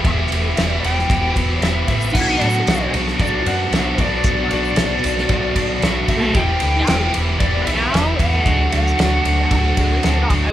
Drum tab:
CC |----------------|x---------------|----------------|----------------|
RD |x-x-x-x-x-x-x-x-|--x-x-x-x-x-x-x-|x-x-x-x-x-x-x-x-|x-x-x-x-x-x-x-x-|
SD |----o--o----o---|----o--o----o---|----o--o----o---|----o-------o---|
BD |o-------o-o---o-|o-------o-----o-|o-------o-o---o-|o-------o-----o-|

CC |----------------|
RD |x-x-x-x-x-x-x-x-|
SD |----o-------o---|
BD |o-------o-o---o-|